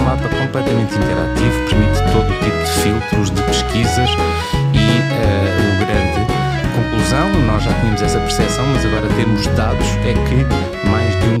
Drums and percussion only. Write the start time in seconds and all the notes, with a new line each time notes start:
0.18 ride
0.31 kick, ride
0.66 kick, snare, hi-hat pedal, ride
0.89 ride
1.02 kick, ride
1.36 kick, snare, hi-hat pedal, ride
1.58 ride
1.72 kick, ride
2.07 kick, snare, hi-hat pedal, ride
2.29 ride
2.42 kick, ride
2.77 kick, snare, hi-hat pedal, ride
3.13 kick, ride
3.47 kick, snare, hi-hat pedal, ride
3.83 kick, ride
4.18 kick, snare, hi-hat pedal, ride
4.40 ride
4.53 kick, ride
4.75 kick
4.88 kick, snare, hi-hat pedal, ride
5.10 ride
5.23 kick, ride
5.58 kick, snare, hi-hat pedal, ride
5.81 ride
5.93 kick, ride
6.28 kick, snare, hi-hat pedal, ride
6.64 kick, ride
6.98 kick, snare, hi-hat pedal, ride
7.21 ride
7.33 kick, ride
7.69 kick, snare, hi-hat pedal, ride
8.04 kick, ride
8.39 kick, snare, hi-hat pedal, ride
8.74 kick, ride
9.10 kick, snare, hi-hat pedal, ride
9.45 kick, ride
9.80 kick, snare, hi-hat pedal, ride
10.02 ride
10.15 kick, ride
10.51 kick, snare, hi-hat pedal, ride
10.73 ride
10.86 kick, ride
11.21 kick, snare, hi-hat pedal, ride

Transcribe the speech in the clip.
mapa completamente interativo, permite todo o tipo de filtros, de pesquisas e uh, o grande conclusão, nós já tínhamos essa percepção, mas agora temos dados, é que mais de um